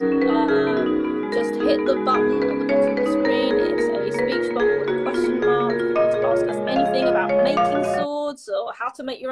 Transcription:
0.00 0.45 B2 medium
0.00 0.23 F#3 medium
0.00 0.20 A#4 medium
0.12 0.42 C#4 soft
0.22 0.48 B4 medium
0.30 0.49 D#4 medium
0.48 3.20 C#3 medium
0.48 0.76 G#4 medium
0.67 0.97 B3 medium
0.77 1.30 F#4 medium
0.86 1.16 D#4 medium
1.05 1.35 B3 soft
1.23 1.53 G#3 medium
1.32 1.59 A#4 medium
1.41 1.72 B3 soft
1.60 1.91 D#4 medium
1.60 1.87 G#4 medium
1.79 2.08 B3 medium
1.86 2.14 F#4 medium
1.97 2.26 G#3 medium
2.14 2.44 B3 medium
2.14 2.41 G#4 medium
2.33 2.51 C#4 medium
2.42 2.68 B4 medium
2.51 2.80 B3 medium
2.69 2.99 G#3 medium
2.69 2.96 C#5 medium
2.88 3.17 B3 medium
2.97 3.24 B4 medium
3.06 3.25 D#4 medium
3.25 5.92 F#2 medium
3.25 3.51 A#4 medium
3.43 3.72 A#3 medium
3.51 3.78 G#4 medium
3.60 3.90 F4 medium
3.78 4.08 A#3 medium
3.78 4.17 A#4 medium
3.96 4.25 C#3 medium
4.15 4.44 A#3 medium
4.19 4.33 B4 medium
4.32 4.62 F4 medium
4.32 4.59 A#4 medium
4.51 4.80 A#3 medium
4.60 4.86 G#4 medium
4.69 4.99 C#3 medium
4.88 5.17 A#3 medium
4.88 5.14 F#4 medium
5.06 5.24 B3 medium
5.14 5.41 F4 medium
5.24 5.53 A#3 medium
5.42 5.71 C#3 medium
5.42 5.68 G#4 medium
5.60 5.89 A#3 medium
5.70 5.95 A#4 medium
5.80 5.97 F4 medium
5.96 7.52 A#2 medium
5.96 6.21 D#5 loud
6.14 6.42 G#4 medium
6.22 6.73 C#5 medium
6.31 6.60 F4 medium
6.49 6.77 G#3 medium
6.67 6.96 F3 medium
6.76 7.02 F5 medium
6.86 7.14 G#4 medium
7.02 7.31 F4 medium
7.02 7.28 D#5 medium
7.21 7.50 G#3 medium
7.29 7.55 C#5 medium
7.39 7.57 F3 medium
7.57 8.07 A#2 medium
7.57 7.83 F5 loud
7.75 8.04 F#4 medium
7.84 8.07 D#5 medium
7.94 8.07 F#3 medium

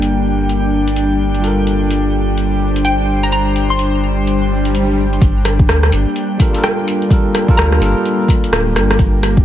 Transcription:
0.00 5.19 G1 medium
0.00 1.38 G3 medium
0.00 9.45 G3 medium
0.00 2.42 A#3 medium
0.00 9.45 D4 medium
0.00 1.41 F4 medium
0.00 1.42 A4 medium
0.00 1.43 A#4 medium
0.00 9.45 G5 medium
0.00 closed hi-hat medium
0.49 closed hi-hat soft
0.88 closed hi-hat medium
0.96 closed hi-hat medium
1.34 closed hi-hat soft
1.39 5.17 G3 medium
1.39 5.18 F4 medium
1.44 5.20 A4 medium
1.44 5.21 A#4 medium
1.44 closed hi-hat medium
1.67 closed hi-hat soft
1.91 closed hi-hat medium
2.29 6.67 C5 medium
2.38 closed hi-hat medium
2.76 closed hi-hat medium
2.85 3.23 G5 medium
2.85 closed hi-hat medium
3.23 3.29 A#5 medium
3.23 closed hi-hat soft
3.32 3.42 A#5 medium
3.32 closed hi-hat soft
3.56 closed hi-hat soft
3.70 4.35 C6 medium
3.79 closed hi-hat medium
4.27 closed hi-hat soft
4.27 swell medium
4.65 closed hi-hat soft
4.75 closed hi-hat soft
5.13 closed hi-hat soft
5.21 5.67 G1 loud
5.21 kick loud
5.21 closed hi-hat medium
5.45 cross-stick medium
5.45 open hi-hat medium
5.50 9.45 A#3 medium
5.59 kick loud
5.69 5.91 D2 medium
5.69 cross-stick loud
5.69 closed hi-hat medium
5.83 cross-stick medium
5.92 6.06 G1 medium
5.92 open hi-hat medium
6.16 closed hi-hat medium
6.38 6.49 G3 medium
6.38 6.50 F4 medium
6.38 6.51 A4 medium
6.38 6.52 A#4 medium
6.38 kick loud
6.38 open hi-hat medium
6.50 7.06 G3 medium
6.50 7.08 F4 medium
6.54 7.09 A4 medium
6.54 7.10 A#4 medium
6.54 closed hi-hat medium
6.63 7.01 G5 medium
6.63 cross-stick loud
6.63 closed hi-hat medium
6.88 open hi-hat medium
7.02 closed hi-hat soft
7.09 7.44 G3 medium
7.09 7.45 F4 medium
7.09 7.46 A4 medium
7.09 kick loud
7.09 closed hi-hat medium
7.13 7.46 A#4 medium
7.35 cross-stick soft
7.35 open hi-hat medium
7.47 7.76 G3 medium
7.47 7.79 F4 medium
7.47 7.80 A4 medium
7.47 kick loud
7.51 7.80 A#4 loud
7.57 7.80 D2 medium
7.57 7.96 A#5 medium
7.57 cross-stick loud
7.57 closed hi-hat medium
7.72 cross-stick medium
7.77 7.94 G1 medium
7.77 9.45 G3 medium
7.77 9.45 F4 medium
7.82 9.45 A4 medium
7.82 9.45 A#4 medium
7.82 open hi-hat medium
8.05 closed hi-hat medium
8.28 kick loud
8.28 open hi-hat medium
8.44 closed hi-hat medium
8.51 8.76 D1 medium
8.51 cross-stick loud
8.51 closed hi-hat medium
8.75 8.98 G1 loud
8.75 cross-stick medium
8.75 open hi-hat medium
8.91 cross-stick medium
8.91 closed hi-hat soft
8.99 9.45 G1 loud
8.99 kick loud
8.99 closed hi-hat medium
9.23 cross-stick soft
9.23 open hi-hat medium
9.37 kick loud

